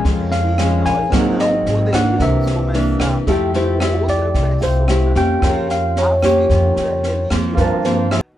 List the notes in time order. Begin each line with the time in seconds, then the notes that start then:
Already playing: F3 G#3 C#4 G#4 A#4 F5
0.05 F2, kick, snare
0.31 F5, snare
0.58 F3 G#3 C#4, cross-stick, snare
0.84 A#1 C#4 G#4 A#4 F5 G#5, kick, snare
1.10 G#1 G#2 F#3 A#3 C4 G#4 A#4, kick, cross-stick, snare
1.14 C4 F#5
1.39 D#5, snare
1.66 G#1, snare
1.93 E3 A#3 D4 F#5, kick, cross-stick, snare
2.18 C2 C3 D4 A#4, kick, snare
2.22 C5 E5
2.46 snare
2.74 E3 A#3 D4, snare
3.00 C2, kick, cross-stick, snare
3.27 F2 F3 A3 E4 G4 A4 E5, kick, snare
3.31 G5
3.54 A3 E4 G4 C5, snare
3.80 A3 E4 G4 E5, cross-stick, snare
4.08 D5, kick, snare
4.34 C2 C3, kick, snare
4.61 C2 F4 A4 C5 E5 G5, snare
4.88 A3 E4 G4, cross-stick, snare
5.15 F2 A#3 C#4 G4 G5, kick, snare
5.40 F2 F3 F4 A#4 C#5, kick, cross-stick, snare
5.46 G5
5.69 F5, snare
5.96 C#5, snare
6.22 A#3 C#4 G4 C#5, kick, cross-stick, snare
6.50 F2 F3, kick, snare
6.76 F2, snare
7.03 snare
7.30 F2 F3 A#3 C4, kick, cross-stick, snare
7.55 G2 F4 A#4 C5, kick, snare
7.60 A5
7.84 F3 A#3 C4 C5, snare
8.11 F3 A#3 C4 E5, cross-stick, snare